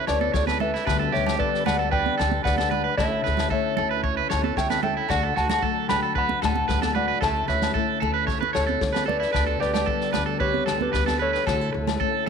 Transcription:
Already playing: A3 C#4 E4 A4
0.07 D2 C#4 B4 C#5 D5, muted nylon-string guitar stroke, snare, low agogo
0.21 A4, high conga
0.34 D2 F#4 A4 C#5 D5, kick, snare
0.47 A4 B4, snare, high conga, low agogo
0.60 A4 B4 E5, low conga
0.74 E4, snare
0.85 D2 D3 G3 B3 D4 G4 B4, kick, snare, low agogo
0.90 B4
0.99 A4
1.12 D2 G4 B4 C#5 E5, snare
1.26 G4, snare, low conga, low agogo
1.39 G3 B3 A4 B4 D5, kick
1.54 snare
1.66 D2 B4 D5 F#5, snare, low conga, low agogo
1.79 A4
1.91 B4 D5 G5, kick
2.06 high conga
2.18 D2 D3 A4, snare, low agogo
2.32 high conga
2.44 D2 B4 D5 F#5, kick, snare
2.58 A4, snare, high conga, low agogo
2.71 B4, low conga
2.84 B4
2.97 D2 D3 C#4 E4 A4 C#5 E5, kick, snare, low agogo
3.24 D2 A4 B4, snare
3.37 snare, low conga, low agogo
3.50 A3 C#4 A4 C#5 E5, kick
3.77 D2 A4, low conga, low agogo
3.91 B4
4.04 C#5, kick
4.17 B4
4.30 D2 D3 C#4 C#5, snare, low agogo
4.44 A4, high conga
4.57 D2 A4 C#5 E5 G5, kick, snare
4.70 B4, snare, high conga, low agogo
4.83 A4 E5 G5, low conga
4.97 E4
5.09 D2 D3 D4 F#4 D5 F#5, kick, snare, low agogo
5.23 A4
5.36 D2 F#4 F#5 A5, snare
5.49 F#4, snare, low conga, low agogo
5.62 F#3 A3 A4, kick
5.89 D2 D4 B4 G5 B5, snare, low conga, low agogo
6.03 A4
6.15 B4 F#5 B5, kick
6.29 high conga
6.42 D2 A2 A3 A4 F#5 A5, snare, low agogo
6.56 high conga
6.68 D2 D4 B4, kick, snare
6.82 A4, snare, high conga, low agogo
6.95 F#4 B4 D5 F#5, low conga
7.08 B4
7.21 D2 D3 C#4 E4 A4 E5 A5, kick, snare, low agogo
7.48 D2 F#4 B4 C#5 E5, snare
7.62 A4, snare, low conga, low agogo
7.74 A3 E4 A4, kick
8.00 D2 A4, low conga, low agogo
8.14 B4
8.27 C#5, kick, snare
8.41 B4, high conga
8.53 D2 E4 A4 C#5, snare, low agogo
8.67 A4, high conga
8.81 D2 A4, kick, snare
8.93 B4, snare, high conga, low agogo
9.06 A4 B4 D5, low conga
9.20 E4, snare
9.33 D2 D3 B3 D4 G4 B4, muted nylon-string guitar stroke, kick, snare, low agogo
9.47 A4
9.60 D2 G4 B4 D5, snare
9.74 G4, snare, low conga, low agogo
9.86 G3 B3 A4, kick
10.01 snare
10.13 D2 B4, snare, low conga, low agogo
10.26 A4
10.40 G4 B4 C#5, kick
10.54 high conga
10.66 D2 D3 B3 A4, snare, low agogo
10.81 G4 B4, high conga
10.93 D2 B3 B4, kick, snare
11.06 A4, snare, high conga, low agogo
11.19 A4 B4 C#5
11.33 B4, snare
11.47 D2 D3 A3 E4 F#4 A4, kick, snare, low agogo
11.61 A4
11.73 D2 A4, muted clean electric guitar stroke
11.87 snare, low conga, low agogo
12.00 A3 C#4 A4, kick

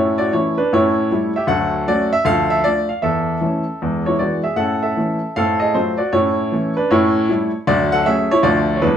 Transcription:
Already playing: A2 C#4 E4 C#5
0.18 F#4 D5
0.33 E3 A3 C#4 E4 C#5
0.58 D4 B4
0.73 A2 C#4 E4 C#5
1.11 G3 A3 E4
1.36 G4 E5
1.47 D2 F#3 A4 F#5
1.88 F#3 A3 C#4 F#4 D5
2.13 E5
2.25 D2 F3 A4 F5
2.50 E5
2.64 A3 D4 F4 D5
2.89 F5
3.02 E2 A4 E5
3.41 E3 A3 C#4
3.82 E2 G#3
4.06 E4 C#5
4.19 E3 G#3 B3 F#4 D5
4.44 G#4 E5
4.56 A2 C#4 A4 F#5
4.83 A4 E5
4.97 E3 A3 C#4
5.36 A2 C4 A4 F5
5.60 G#4 D#5
5.74 F#3 A3 C4 F4 C5
5.98 F#4 D5
6.13 A2 C#4 E4 C#5
6.52 E3 A3 C#4
6.77 D4 B4
6.91 A2 C#4 E4 C#5
7.29 G3 A3 E4
7.67 D2 F#3 F#4 D5
7.92 A4 F#5
8.06 F#3 A3 C#4 G#4 E5
8.31 E4 C#5
8.43 D2 F3 A3 D4 F4 D5
8.76 C#5
8.82 E2 E3 G#3 D4 B4

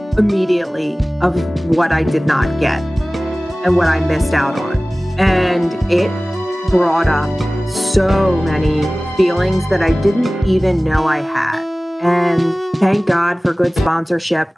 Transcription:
Already playing: F#3 A3 B3 D4 F#4
0.11 A1 E4, kick, closed hi-hat
0.29 E4, cross-stick, closed hi-hat
0.49 closed hi-hat
0.64 D4, closed hi-hat
0.84 closed hi-hat
1.00 D2, kick, snare
1.34 E2 F#3 A3 C4 D4 E4, snare
1.56 snare
1.72 muted fingered electric bass stroke, snare
1.91 D2
2.04 D3 F#3 A3 C4 D4 E4, snare
2.27 snare
2.40 D2 F#3 A3 C4 D4 E4 F#4 E5 A5, kick, closed hi-hat
2.46 E4
2.62 closed hi-hat
2.78 closed hi-hat
2.96 kick, closed hi-hat
3.00 E4
3.13 A3 E4 F#4 C5, cross-stick, closed hi-hat
3.34 closed hi-hat
3.50 F#4, muted fingered electric bass stroke, closed hi-hat
3.68 F#2, closed hi-hat
3.84 E2 E4, closed hi-hat
4.19 E2 F#3 A3 C4 D4 E4, kick, closed hi-hat
4.39 closed hi-hat
4.55 A3 E4 F#4 C5, cross-stick, closed hi-hat
4.74 A1, kick, closed hi-hat
4.91 F#1, open hi-hat
5.10 cross-stick, closed hi-hat
5.26 G1 G3 A3 B3 D4 E4 F4 F#4 D5 B5, kick, closed hi-hat
5.36 F#4
5.46 closed hi-hat
5.62 muted fingered electric bass stroke, closed hi-hat
5.80 G2 E4, kick, closed hi-hat
5.98 A3 D4 F#4 B4, cross-stick, closed hi-hat
6.33 F#4, closed hi-hat
6.52 closed hi-hat
6.68 E4, kick, closed hi-hat
6.87 closed hi-hat
7.02 G1 G3 A3 B3 D4 F#4, kick, closed hi-hat
7.07 D4
7.23 closed hi-hat
7.39 A1 A3 D4 F#4 B4, cross-stick, closed hi-hat
7.73 G3 A3 B3 D4 F#4, open hi-hat
7.94 F#1, kick, closed hi-hat
8.09 E1 E3 G#3 C4 D4 G4 G#4 G5 C6, kick, closed hi-hat
8.47 closed hi-hat
8.64 kick, closed hi-hat
8.81 G#3 D4 G4 C5, cross-stick, closed hi-hat
9.17 muted fingered electric bass stroke, closed hi-hat
9.37 G#1, closed hi-hat
9.52 G1, closed hi-hat
9.86 G1 E3 G#3 C4 D4 E4, kick, closed hi-hat
10.07 closed hi-hat
10.23 G#3 D4 G4 C5, cross-stick, closed hi-hat
10.42 E1, kick
10.59 C2, open hi-hat
10.78 cross-stick, closed hi-hat
10.94 E4, kick, crash
11.53 E4
12.04 F#4
12.38 snare
12.74 snare
12.93 snare
13.09 snare
13.45 snare
13.64 snare
13.76 G1 E3 A3 B3 D4 E4 G4 A4 A5, kick, closed hi-hat, tambourine

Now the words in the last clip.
immediately of what I did not get and what I missed out on. And it brought up so many feelings that I didn't even know I had. And thank God for good sponsorship.